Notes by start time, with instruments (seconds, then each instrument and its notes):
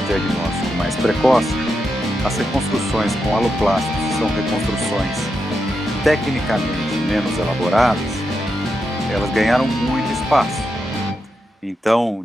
Already playing: distorted electric guitar G2 D3 G3
0.04 lead electric guitar E5
0.10 picked electric bass G1, distorted electric guitar G2 D3 G3, lead electric guitar F5, kick, crash
0.28 picked electric bass D2, distorted electric guitar G2 D3 G3, lead electric guitar G5, snare
0.45 picked electric bass F1, distorted electric guitar F2 C3 F3, lead electric guitar G5, kick, crash
0.63 picked electric bass C2, distorted electric guitar F2 C3 F3, lead electric guitar F5, snare
0.80 picked electric bass D2, distorted electric guitar F2 C3 F3, lead electric guitar D#5, kick, crash
0.98 picked electric bass D#2, distorted electric guitar D#3 A#3 D#4, snare
1.13 picked electric bass D#2, distorted electric guitar D#3 A#3 D#4, lead electric guitar C5, kick, crash
1.31 picked electric bass D#2, distorted electric guitar D#3 A#3 D#4, lead electric guitar A#4, snare
1.50 picked electric bass D#2, distorted electric guitar D#3 A#3 D#4, kick, crash
1.67 picked electric bass A#2, distorted electric guitar D#3 A#3 D#4, lead electric guitar D5, snare
1.83 picked electric bass C2, distorted electric guitar C3 G3 C4, lead electric guitar C5, kick, crash
2.01 picked electric bass G2, distorted electric guitar C3 G3 C4, snare
2.19 picked electric bass C2, distorted electric guitar C3 G3 C4, kick, crash
2.37 picked electric bass E2, distorted electric guitar C3 G3 C4, snare
2.54 picked electric bass G1, distorted electric guitar G2 D3 G3, kick, crash
2.71 picked electric bass G1, distorted electric guitar G2 D3 G3, lead electric guitar D5, snare
2.78 lead electric guitar E5
2.90 picked electric bass G1, distorted electric guitar G2 D3 G3, kick, crash
3.03 picked electric bass E1, distorted electric guitar G2 D3 G3, lead electric guitar F5, snare
3.22 picked electric bass F1, distorted electric guitar F2 C3 F3, lead electric guitar G5, kick, crash
3.40 picked electric bass C2, distorted electric guitar F2 C3 F3, snare
3.58 picked electric bass F1, distorted electric guitar F2 C3 F3, kick, crash
3.75 picked electric bass D#2, distorted electric guitar D#3 A#3 D#4, lead electric guitar G5, snare
3.93 picked electric bass D#2, distorted electric guitar D#3 A#3 D#4, kick, crash
4.11 picked electric bass D#2, distorted electric guitar D#3 A#3 D#4, snare
4.28 picked electric bass D#2, distorted electric guitar D#3 A#3 D#4, lead electric guitar D#5, kick, crash
4.46 picked electric bass A#1, distorted electric guitar D#3 A#3 D#4, snare
4.60 picked electric bass C2, distorted electric guitar C3 G3 C4, lead electric guitar E5, kick, crash
4.81 picked electric bass G2, distorted electric guitar C3 G3 C4, snare
4.99 picked electric bass C2, distorted electric guitar C3 G3 C4, kick, snare
5.17 picked electric bass E2, distorted electric guitar C3 G3 C4, snare
5.33 picked electric bass G1, distorted electric guitar G2 D3 G3, kick, open hi-hat
5.50 distorted electric guitar G2 D3 G3, picked electric bass G2, lead electric guitar D5, snare
5.61 lead electric guitar E5
5.68 picked electric bass G1, distorted electric guitar G2 D3 G3, lead electric guitar F5, kick, open hi-hat
5.86 picked electric bass B1, distorted electric guitar G2 D3 G3, lead electric guitar G5, snare
5.95 kick
6.02 picked electric bass F1, distorted electric guitar F2 C3 F3, kick, open hi-hat
6.06 lead electric guitar G5
6.20 picked electric bass F1, distorted electric guitar F2 C3 F3, snare
6.25 lead electric guitar F5
6.37 picked electric bass D2, distorted electric guitar F2 C3 F3, kick, open hi-hat
6.43 lead electric guitar D#5
6.56 picked electric bass D#2, distorted electric guitar D#3 A#3 D#4, snare
6.65 kick
6.73 picked electric bass D#2, distorted electric guitar D#3 A#3 D#4, kick, open hi-hat
6.79 lead electric guitar C5
6.89 picked electric bass D#2, distorted electric guitar D#3 A#3 D#4, snare
6.95 lead electric guitar A#4
7.07 picked electric bass C3, distorted electric guitar D#3 A#3 D#4, kick, open hi-hat
7.24 distorted electric guitar D#3 A#3 D#4, snare
7.28 picked electric bass B1, lead electric guitar D5
7.35 kick
7.42 picked electric bass C2, distorted electric guitar C3 G3 C4, kick, open hi-hat
7.47 lead electric guitar C5
7.59 picked electric bass A1, distorted electric guitar C3 G3 C4, snare
7.77 picked electric bass F1, distorted electric guitar C3 G3 C4, kick, open hi-hat
7.95 distorted electric guitar C3 G3 C4, snare
8.05 kick
8.13 picked electric bass G1, distorted electric guitar G2 D3 G3, kick, open hi-hat
8.29 distorted electric guitar G2 D3 G3, picked electric bass G2, lead electric guitar D5, snare
8.39 lead electric guitar E5
8.46 picked electric bass G1, distorted electric guitar G2 D3 G3, lead electric guitar F5, kick, open hi-hat
8.64 picked electric bass E1, distorted electric guitar G2 D3 G3, lead electric guitar G5, snare
8.74 kick
8.81 picked electric bass F1, distorted electric guitar F2 C3 F3, kick, open hi-hat
8.98 picked electric bass F1, distorted electric guitar F2 C3 F3, snare
9.10 lead electric guitar F5
9.16 picked electric bass C2, distorted electric guitar F2 C3 F3, lead electric guitar G5, kick, open hi-hat
9.33 picked electric bass D#2, distorted electric guitar D#3 A#3 D#4, snare
9.43 kick
9.51 picked electric bass D#2, distorted electric guitar D#3 A#3 D#4, lead electric guitar A#5, kick, open hi-hat
9.69 picked electric bass D#2, distorted electric guitar D#3 A#3 D#4, snare
9.86 picked electric bass C3, distorted electric guitar D#3 A#3 D#4, lead electric guitar A5, kick, open hi-hat
10.05 picked electric bass D2, distorted electric guitar D#3 A#3 D#4, snare
10.14 kick
10.22 picked electric bass C2, distorted electric guitar C3 G3 C4, lead electric guitar G5, kick, open hi-hat
10.40 picked electric bass A1, distorted electric guitar C3 G3 C4, snare
10.58 picked electric bass F1, distorted electric guitar C3 G3 C4, kick, snare
10.75 distorted electric guitar C3 G3 C4, floor tom
10.93 picked electric bass G1, distorted electric guitar G2 D3 G3, lead electric guitar G5, snare, crash